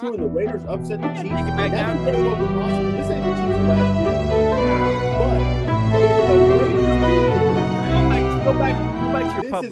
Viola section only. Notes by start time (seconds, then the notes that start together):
0.47 B3
1.03 B3 D4
1.31 E4
1.58 G4
1.85 E4
2.14 F#4
2.41 G4
3.23 F#4
3.50 G4
3.77 B4
4.05 G4
4.31 A4
4.51 C5
4.58 B4
5.67 E4
5.94 A4
6.21 F#4
6.48 G4
6.75 F#4
7.03 B4
7.30 A4
7.58 D#4
7.85 E4
8.13 G4
8.41 D#4
8.96 E4